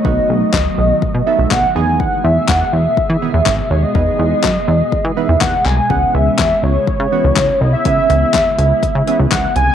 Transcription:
<<
  \new Staff \with { instrumentName = "Soft synth lead" } { \time 4/4 \key cis \minor \tempo 4 = 123 dis''2~ dis''8 e''8 fis''8 gis''8 | fis''8 e''8 fis''8 e''2 cis''16 dis''16~ | dis''2~ dis''8 e''8 fis''8 gis''8 | fis''8 e''8 e''8 cis''2 dis''16 e''16~ |
e''2~ e''8 e''8 fis''8 gis''8 | }
  \new Staff \with { instrumentName = "Synth keys" } { \time 4/4 \key cis \minor <fis b dis' fis'>4 r4. <fis b dis' a'>4 <e b dis' gis'>8~ | <e b dis' gis'>4 r4. <dis e b gis'>4 r8 | <e b dis' gis'>4 r4. <e b dis' b'>4 r8 | <e b cis' gis'>4 r4. <e b cis' fis'>4 r8 |
<e b cis' gis'>4 r4. <e b cis' gis'>4 r8 | }
  \new Staff \with { instrumentName = "Ambient pad" } { \time 4/4 \key cis \minor << { <dis fis b fis'>2.~ <dis fis b fis'>8 <b, b gis'>8~ | <b, b gis'>1~ | <b, b gis'>1 | <cis b e'>1~ |
<cis b e'>1 | } \\ { a2.~ a8 gis8~ | gis1~ | gis1~ | gis1~ |
gis1 | } >> }
  \new Staff \with { instrumentName = "Analog synth bass" } { \clef bass \time 4/4 \key cis \minor b,,8 b,,8 cis,8 b,,8 b,16 b,16 r16 b,,16 b,,8 e,8~ | e,8 e,8 e,8 e,8 e16 e16 r16 e,16 gis,,8 dis,8 | e,8 e,8 fis,8 e,8 e16 e16 r16 e,16 e,8 bis,,8 | cis,8 cis,8 e,8 cis,8 cis16 cis16 r16 cis,16 cis,8 bis,,8 |
cis,8 cis,8 e,8 cis,8 cis16 cis16 r16 cis,16 cis,8 bis,,8 | }
  \new DrumStaff \with { instrumentName = "Drums" } \drummode { \time 4/4 bd4 <hc bd sn>4 bd4 <hc bd sn>4 | bd4 <hc bd sn>4 bd4 <hc bd sn>4 | bd4 <hc bd sn>4 bd4 <hc bd sn>8 hc8 | bd4 <hc bd sn>4 bd4 <hc bd sn>4 |
<hh bd>8 hh8 <hc hh bd sn>8 hh8 <hh bd>8 hh8 <hc hh bd sn>8 hh8 | }
>>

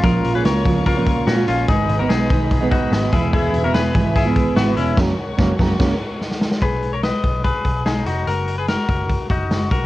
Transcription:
<<
  \new Staff \with { instrumentName = "String section" } { \time 4/4 \key fis \major \tempo 4 = 146 << { <ais' cis'' cis'''>1 | <gis' b' b''>1~ | <gis' b' b''>1 | <ais' cis'' cis'''>1 |
r1 | r1 | } \\ { eis''1 | dis''2.~ dis''8 e''8~ | e''1 | fis''1 |
r1 | r1 | } >> }
  \new Staff \with { instrumentName = "Clean electric guitar" } { \time 4/4 \key fis \major <eis' ais'>8. <gis' b'>16 <ais' cis''>4 <eis' ais'>4 <cis' fis'>8 <cis' eis'>8 | <dis' gis'>8. <fis' ais'>16 <dis' gis'>4. <dis' fis'>4 <e' gis'>8 | <e' gis'>8. <fis' ais'>16 <gis' b'>4 <e' gis'>4 <b fis'>8 <cis' e'>8 | r1 |
<gis' b'>8. <ais' cis''>16 <b' dis''>4 <gis' b'>4 <dis' gis'>8 <dis' fis'>8 | <fis' ais'>8. <gis' b'>16 <fis' ais'>4. <dis' fis'>4 <fis' ais'>8 | }
  \new Staff \with { instrumentName = "Steel-string acoustic guitar" } { \time 4/4 \key fis \major <eis ais cis' eis'>8. <ais cis' eis'>8. <eis ais cis' eis'>8. <ais, eis ais cis' eis'>4 <ais cis' eis'>8. | <dis gis b dis'>8. <gis b dis'>8. <dis gis b dis'>8. <gis, dis gis b dis'>4 <gis b dis'>16 <e gis b e'>8~ | <e gis b e'>8. <gis b e'>8. <e gis b e'>8. <e gis b e'>4 <gis b e'>8. | <cis fis ais cis'>8 r8 <fis ais cis'>8 <cis fis ais cis'>8 <fis, cis fis ais cis'>8 r4. |
r1 | r1 | }
  \new Staff \with { instrumentName = "Picked electric bass" } { \clef bass \time 4/4 \key fis \major ais,,8 ais,,8 cis,8 cis,4. ais,8 ais,,8 | gis,,8 gis,,8 b,,8 b,,4. gis,,8 e,,8~ | e,,8 e,,8 e,,8 gis,,4. gis,,8 e,,8 | fis,,8 r8 fis,,8 fis,,8 fis,,8 r4. |
b,,4~ b,,16 r16 b,,8. r16 b,,8 b,,8 eis,,8 | fis,,4~ fis,,16 r16 fis,,8. r16 fis,,8 fis,,8 b,,8 | }
  \new DrumStaff \with { instrumentName = "Drums" } \drummode { \time 4/4 <hh bd>8 hh8 <hh sn>8 <hh bd>8 <hh bd>8 <hh bd>8 <hh sn>8 hh8 | <hh bd>8 hh8 <hh sn>8 <hh bd>8 <hh bd>8 <hh bd>8 <hh sn>8 <hh bd>8 | <hh bd>8 hh8 <hh sn>8 <hh bd>8 <hh bd sn>8 <hh bd>8 <hh sn>8 hh8 | <cymc bd sn>4 <bd sn>8 <bd sn>8 <cymc bd sn>4 sn16 sn16 sn16 sn16 |
<hh bd>8 hh8 <hh sn>8 <hh bd>8 <hh bd>8 <hh bd>8 <hh sn>8 hh8 | hh8 hh8 <hh sn>8 <hh bd>8 <hh bd>8 <hh bd>8 <hh sn>8 <hh bd>8 | }
>>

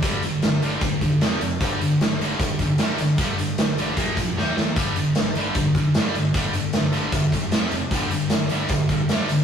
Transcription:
<<
  \new Staff \with { instrumentName = "Distorted electric guitar" } { \clef bass \time 4/4 \key g \minor \tempo 4 = 152 <g, d g>8 <g, d>8 <g, d>8 <g, d g>8 <g, d>8 <g, d>8 <f, c f>8 <f, c>8 | <g, d g>8 <g, d>8 <g, d>8 <g, d g>8 <g, d>8 <g, d>8 <g, d g>8 <g, d>8 | <g, d g>8 <g, d>8 <g, d>8 <g, d g>8 <bes, f bes>8 <bes, f>8 <ees bes ees'>8 <ees bes>8 | <g, d g>8 <g, d>8 <g, d>8 <g, d g>8 <g, d>8 <g, d>8 <g, d g>8 <g, d>8 |
<g, d g>8 <g, d>8 <g, d>8 <g, d g>8 <g, d>8 <g, d>8 <f, c f>8 <f, c>8 | <g, d g>8 <g, d>8 <g, d>8 <g, d g>8 <g, d>8 <g, d>8 <g, d g>8 <g, d>8 | }
  \new Staff \with { instrumentName = "Picked electric bass" } { \clef bass \time 4/4 \key g \minor g,,8 g,,8 g,,8 g,,8 g,,8 ees,8 f,,8 f,,8 | g,,8 g,,8 g,,8 g,,8 g,,8 g,,8 g,8 g,,8 | g,,8 g,,8 g,,8 a,,8 bes,,8 bes,,8 ees,8 a,8 | g,,8 g,,8 g,,8 g,,8 g,,8 g,,8 g,8 g,,8 |
g,,8 g,,8 g,,8 g,,8 g,,8 g,,8 f,,8 f,,8 | g,,8 g,,8 g,,8 g,,8 g,,8 g,,8 g,8 g,,8 | }
  \new DrumStaff \with { instrumentName = "Drums" } \drummode { \time 4/4 <hh bd>8 hh8 <hh sn>8 hh8 <hh bd>8 <hh bd>8 <hh sn>8 hh8 | <hh bd>8 hh8 <hh sn>8 hh8 <hh bd>8 <hh bd>8 <hh sn>8 hh8 | <hh bd>8 hh8 <hh sn>8 hh8 <hh bd>8 <hh bd>8 sn8 sn8 | <hh bd>8 hh8 <hh sn>8 hh8 <hh bd>8 <hh bd>8 <hh sn>8 hh8 |
<hh bd>8 hh8 <hh sn>8 hh8 <hh bd>8 <hh bd>8 <hh sn>8 hh8 | <hh bd>8 hh8 <hh sn>8 hh8 <hh bd>8 <hh bd>8 <hh sn>8 hh8 | }
>>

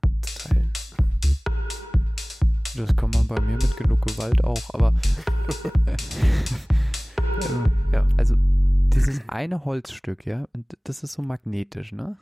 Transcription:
<<
  \new Staff \with { instrumentName = "Sub bass" } { \clef bass \time 4/4 \key fis \minor \tempo 4 = 126 fis,,8 r4. e,,8 cis,8 r4 | fis,,8 r4. e,,8 b,,8 r8 fis,,8 | b,,8 r4. a,,8 fis,,8 r4 | r1 |
fis,,2. r4 | r1 | }
  \new DrumStaff \with { instrumentName = "Drums" } \drummode { \time 4/4 bd8 hho16 hho16 bd8 hho8 bd8 hho8 <bd ss>8 hho8 | bd8 hho16 hho16 bd8 hho8 bd8 hho8 <bd ss>8 hho8 | bd8 hho16 hho16 bd8 hho8 bd8 hho8 <bd ss>8 hho8 | bd8 hho16 hho16 bd8 hho8 bd8 hho8 <bd ss>8 hho8 |
bd4 r4 r4 r4 | r4 r4 r4 r4 | }
>>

